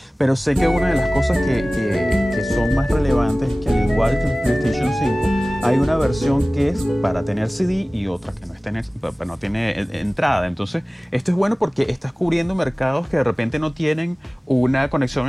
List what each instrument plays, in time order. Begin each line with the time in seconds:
0.56 upright bass F#1, nylon-string guitar F#3 C#4 E4 A4, flute F#5, kick, cross-stick, snare, shaker
0.76 flute E5, snare, shaker
0.95 snare, shaker
1.14 upright bass C#2, kick, snare, shaker
1.33 upright bass F#1, nylon-string guitar F#3 C#4 D4 A4, flute D5, kick, cross-stick, snare, shaker
1.53 flute C#5, snare, shaker
1.72 upright bass A1, snare, shaker
1.91 nylon-string guitar B3 F#4 A4, flute E5, kick, cross-stick, snare, shaker
2.10 upright bass G1, nylon-string guitar G3, kick, snare, shaker
2.31 flute D5, snare, shaker
2.50 upright bass G1, nylon-string guitar D4 F4 A#4, cross-stick, snare, shaker
2.70 upright bass G1, kick, snare, shaker
2.89 upright bass F#1, nylon-string guitar F#3 C#4 E4 A4, kick, snare, shaker
3.08 nylon-string guitar C#4 E4 A4, cross-stick, snare, shaker
3.28 upright bass F#1, snare, shaker
3.48 kick, snare, shaker
3.66 upright bass E1, nylon-string guitar E3 B3 C#4 G#4, flute F#5, kick, cross-stick, snare, shaker
3.87 flute E5, snare, shaker
4.05 snare, shaker
4.25 upright bass E2, kick, snare, shaker
4.44 upright bass D2, nylon-string guitar D3 A3 C#4 F#4, flute D5, kick, cross-stick, snare, shaker
4.64 snare, shaker
4.74 flute F#5
4.83 upright bass G#1, flute G#5, snare, shaker
5.04 nylon-string guitar B3 F#4 A4, flute A5, kick, cross-stick, snare, shaker
5.22 upright bass G1, nylon-string guitar G3, kick, snare, shaker
5.42 snare, shaker
5.62 nylon-string guitar B3 F#4 A4, cross-stick, snare, shaker
5.81 upright bass G1, kick, snare, shaker
6.00 upright bass A1, nylon-string guitar A3 C#4 G#4 B4, kick, snare, shaker
6.20 nylon-string guitar C#4 G#4 B4, cross-stick, snare, shaker
6.40 upright bass E2, snare, shaker
6.60 kick, snare, shaker
6.74 nylon-string guitar A3
6.78 upright bass A1, nylon-string guitar C#4, shaker
6.85 nylon-string guitar G#4
6.89 nylon-string guitar B4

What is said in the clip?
pero sé que una de las cosas que, que- que son más relevantes es que al igual que el PlayStation 5, hay una versión que es para tener CD y otra que no, es tener, no tiene eh, entrada. Entonces, esto es bueno porque estás cubriendo mercados que de repente no tienen una conexión